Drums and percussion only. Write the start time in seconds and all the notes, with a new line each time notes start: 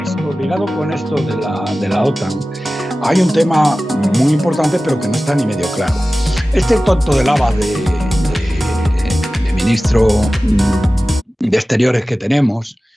0.07 shaker
0.18 open hi-hat, shaker
0.31 shaker
0.43 shaker
0.56 shaker
0.67 open hi-hat, shaker
0.81 shaker
0.92 shaker
1.06 shaker
1.17 open hi-hat, shaker
1.31 shaker
1.42 shaker
1.56 shaker
1.66 open hi-hat, shaker
1.80 shaker
1.91 shaker
2.05 shaker
2.16 open hi-hat, shaker
2.30 shaker
2.41 shaker
2.55 shaker
2.66 open hi-hat, shaker
2.79 shaker
2.91 shaker
3.04 shaker
3.15 open hi-hat, shaker
3.29 shaker
3.40 shaker
3.54 shaker
3.65 open hi-hat, shaker
3.79 shaker
3.90 shaker
4.03 shaker
4.14 open hi-hat, shaker
4.28 shaker
4.39 shaker
4.53 shaker
4.64 open hi-hat, shaker
4.78 shaker
4.89 shaker
5.03 shaker
5.14 open hi-hat, shaker
5.27 shaker
5.39 shaker
5.52 shaker
5.63 open hi-hat, shaker
5.77 shaker
5.88 kick, crash, shaker
6.02 shaker
6.13 open hi-hat, shaker
6.26 muted conga, high conga, shaker
6.38 finger snap, kick, clap, shaker
6.52 shaker
6.61 open hi-hat, muted conga, low conga, shaker
6.76 shaker
6.87 kick, shaker
7.01 muted conga, shaker
7.12 open hi-hat, high conga, shaker
7.26 finger snap, shaker
7.36 finger snap, kick, clap, muted conga, high conga, shaker
7.51 shaker
7.62 open hi-hat, shaker
7.75 muted conga, high conga, shaker
7.86 kick, shaker
8.00 high conga, shaker
8.11 open hi-hat, shaker
8.25 muted conga, high conga, shaker
8.36 finger snap, kick, clap, shaker
8.50 shaker
8.61 open hi-hat, low conga, shaker
8.74 shaker
8.85 kick, shaker
8.99 muted conga, shaker
9.10 open hi-hat, shaker
9.24 finger snap, clap, shaker
9.35 finger snap, kick, clap, muted conga, shaker
9.49 shaker
9.60 open hi-hat, shaker
9.74 muted conga, shaker
9.85 kick, shaker
9.99 shaker
10.09 open hi-hat, shaker
10.23 muted conga, high conga, shaker
10.34 finger snap, kick, clap, shaker
10.48 shaker
10.59 open hi-hat, muted conga, low conga, shaker
10.73 shaker
10.84 kick, shaker
10.98 muted conga, shaker
11.09 open hi-hat, high conga, shaker